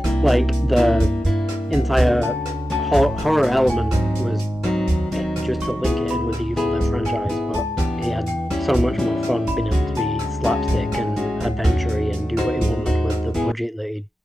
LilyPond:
<<
  \new Staff \with { instrumentName = "Celesta" } { \time 4/4 \key d \lydian \tempo 4 = 124 g''4. r2 fis''8~ | fis''8 a''4 a''2 gis''8~ | gis''2. r8 cis'''8~ | cis'''8 b''4 b''4 gis''4 a''8~ |
a''8 g''8 g''4 r4. b''8~ | b''8 a''4 a''4 gis''4 fis''8~ | fis''2~ fis''8 r4 gis''8 | }
  \new Staff \with { instrumentName = "Nylon-string guitar" } { \time 4/4 \key d \lydian << { <bes d' e'>4. <bes d' e'>4 <bes d' e'>4. | <a cis' fis'>4. <a cis' fis'>4. <a cis' fis'>4 | <fis bis dis'>4 r8 <fis bis dis'>4 <fis bis dis'>4. | <b e' gis'>4 r8 <b e' gis'>4. <b e' gis'>8 r8 |
<b d' g'>4. <g cis' e'>4 <g cis' e'>4. | <gis cis' fis'>4. <gis cis' fis'>4. <gis cis' fis'>8 r8 | <a cis' fis'>4. <dis' fis' c''>4 <dis' fis' bis'>4 <b e' gis'>8 | } \\ { c2 g2 | d2 a,2 | gis,2 dis2 | cis2 gis,2 |
e2 a,2 | d2 a,2 | dis2 gis2 | } >> }
  \new Staff \with { instrumentName = "Upright bass" } { \clef bass \time 4/4 \key d \lydian c,2 g,8 g,4 c,8 | d,2 a,,8 a,,4 d,8 | gis,,2 dis,8 dis,4 bis,,8 | cis,2 gis,,8 gis,,4 cis,8 |
e,2 a,,8 e,4 a,,8 | d,2 a,,8 a,,4 cis,8 | dis,2 gis,,8 dis,4 gis,,8 | }
  \new DrumStaff \with { instrumentName = "Drums" } \drummode { \time 4/4 <hh bd ss>8 hh8 hh8 <hh bd ss>8 <hh bd>8 hh8 <hh ss>8 <hh bd>8 | <hh bd>8 hh8 <hh ss>8 <hh bd>8 <hh bd>8 <hh ss>8 hh8 <hh bd>8 | <hh bd ss>8 hh8 hh8 <hh bd ss>8 <hh bd>8 hh8 <hh ss>8 <hh bd>8 | <hh bd>8 hh8 <hh ss>8 <hh bd>8 <hh bd>8 <hh ss>8 hh8 <hh bd>8 |
<hh bd ss>8 hh8 hh8 <hh bd ss>8 <hh bd>8 hh8 <hh ss>8 <hh bd>8 | <hh bd>8 hh8 <hh ss>8 <hh bd>8 <hh bd>8 <hh ss>8 hh8 <hh bd>8 | <hh bd ss>8 hh8 hh8 <hh bd ss>8 <hh bd>8 hh8 <hh ss>8 <hh bd>8 | }
>>